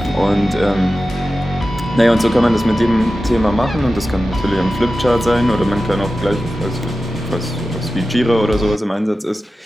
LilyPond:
<<
  \new Staff \with { instrumentName = "Lead electric guitar" } { \time 4/4 \key b \minor \tempo 4 = 54 fis''4. b''2 r8 | b''1 | }
  \new Staff \with { instrumentName = "Distorted electric guitar" } { \clef bass \time 4/4 \key b \minor <fis, cis fis ais cis' fis'>4. <fis, cis fis ais cis' fis'>8 <b,, fis, b, fis d'>4. <b,, fis, b, fis d'>8 | <b,, fis, b, fis d'>1 | }
  \new Staff \with { instrumentName = "Distorted electric guitar" } { \clef bass \time 4/4 \key b \minor <fis, cis fis>4. <fis, cis fis>8 <b,, fis, b,>4. <b,, fis, b,>8 | <b,, fis, b,>1 | }
  \new Staff \with { instrumentName = "Distorted electric guitar" } { \clef bass \time 4/4 \key b \minor <fis, cis fis>2 <b,, fis, b,>2 | <b,, fis, b,>1 | }
  \new Staff \with { instrumentName = "Fingered electric bass" } { \clef bass \time 4/4 \key b \minor fis,,4 fis,,8 ais,,8 b,,,4 b,,,4 | b,,,1 | }
  \new DrumStaff \with { instrumentName = "Drums" } \drummode { \time 4/4 <cymc bd>4 cymc8 bd8 <cymc sn>8. sn16 <bd sn>8 toml16 tomfh16 | <cymc bd>8 sn32 sn32 sn32 sn32 sn32 sn32 sn32 sn32 sn32 sn32 sn32 sn32 sn32 sn32 sn32 sn32 sn32 sn32 sn32 sn32 sn32 sn32 sn8 <cymc bd>16 | }
>>